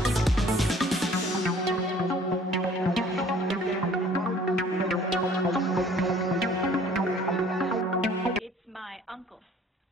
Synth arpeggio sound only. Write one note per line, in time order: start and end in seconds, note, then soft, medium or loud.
0.05 0.09 B3 loud
0.16 0.22 A4 medium
0.37 0.44 G#3 medium
0.48 0.51 A4 medium
0.70 0.72 E4 medium
0.81 0.87 C#4 medium
1.02 1.09 A4 medium
1.13 1.16 F#3 loud
1.34 1.37 G3 medium
1.45 1.50 F3 loud
1.67 1.73 F#4 loud
1.78 1.80 F#3 medium
1.99 2.06 F3 medium
2.10 2.14 C#4 medium
2.32 2.36 F#3 medium
2.53 2.58 F#3 loud
2.64 2.67 F#3 medium
2.86 2.92 F3 medium
2.96 2.99 A#3 loud
3.18 3.22 C#4 medium
3.29 3.31 C#4 medium
3.50 3.55 G3 loud
3.61 3.68 F#4 medium
3.83 3.89 F3 medium
3.94 3.96 F#4 medium
4.15 4.18 C#4 medium
4.26 4.32 A#3 medium
4.47 4.54 F#4 medium
4.58 4.61 F#3 loud
4.80 4.82 G3 medium
4.91 4.95 F3 loud
5.12 5.19 F#4 loud
5.23 5.26 F#3 medium
5.45 5.51 F3 medium
5.55 5.60 C#4 medium
5.77 5.81 F#3 medium
5.98 6.03 F#3 loud
6.09 6.12 F#3 medium
6.31 6.37 F3 medium
6.42 6.44 A#3 loud
6.63 6.68 C#4 medium
6.74 6.77 C#4 medium
6.96 7.00 G3 loud
7.06 7.13 F#4 medium
7.28 7.35 F3 medium
7.39 7.41 F#4 medium
7.60 7.63 C#4 medium
7.71 7.78 A#3 medium
7.93 7.99 F#4 medium
8.04 8.06 A3 loud
8.25 8.28 B3 medium